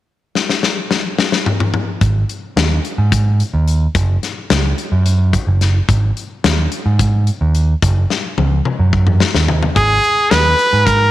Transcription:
0.35 snare medium
0.50 snare medium
0.63 snare medium
0.91 snare medium
1.18 snare medium
1.32 snare medium
1.46 mid tom medium
1.60 mid tom medium
1.74 mid tom medium
2.01 2.23 G#1 medium
2.01 kick medium
2.01 closed hi-hat medium
2.29 closed hi-hat soft
2.56 2.78 D#2 medium
2.56 snare medium
2.56 closed hi-hat medium
2.85 closed hi-hat medium
2.98 3.41 G#2 medium
3.12 kick loud
3.12 closed hi-hat medium
3.40 closed hi-hat medium
3.54 3.86 D#2 medium
3.68 closed hi-hat medium
3.95 4.17 F#1 medium
3.95 kick loud
3.95 closed hi-hat medium
4.23 snare soft
4.23 closed hi-hat medium
4.50 4.72 C#2 medium
4.50 snare medium
4.50 closed hi-hat medium
4.78 closed hi-hat soft
4.92 5.35 F#2 medium
5.06 closed hi-hat medium
5.33 kick medium
5.33 closed hi-hat medium
5.47 5.79 F#1 medium
5.61 snare soft
5.61 closed hi-hat soft
5.89 6.10 G#1 medium
5.89 kick loud
5.89 closed hi-hat medium
6.17 closed hi-hat soft
6.44 6.66 D#2 medium
6.44 snare medium
6.44 closed hi-hat medium
6.72 closed hi-hat medium
6.86 7.29 G#2 medium
6.99 kick medium
6.99 closed hi-hat medium
7.27 closed hi-hat medium
7.41 7.73 D#2 medium
7.55 closed hi-hat medium
7.82 8.04 F#1 loud
7.82 kick medium
7.82 closed hi-hat medium
8.10 snare soft
8.38 8.59 C#2 medium
8.38 high tom medium
8.65 mid tom medium
8.79 9.22 F#2 medium
8.93 kick medium
9.07 mid tom medium
9.20 snare medium
9.35 9.67 D#2 medium
9.35 snare medium
9.48 floor tom medium
9.63 floor tom medium
9.76 9.98 G#1 loud
9.76 10.32 G#4 medium
9.76 kick medium
9.76 closed hi-hat medium
10.04 closed hi-hat soft
10.31 10.53 D#2 medium
10.31 10.87 B4 medium
10.31 snare medium
10.31 closed hi-hat medium
10.59 closed hi-hat medium
10.73 11.11 G#2 medium
10.86 11.11 A#4 medium
10.86 kick medium
10.86 closed hi-hat medium

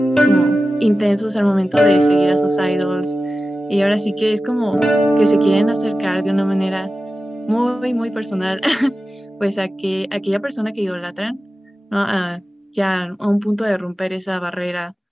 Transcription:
0.00 1.73 C3 soft
0.00 0.20 C4 medium
0.17 1.71 D4 medium
1.73 4.72 D3 soft
1.73 4.14 D4 medium
4.73 13.57 D3 soft
4.77 12.32 A3 soft
4.82 9.11 D4 medium
4.82 11.17 D4 soft

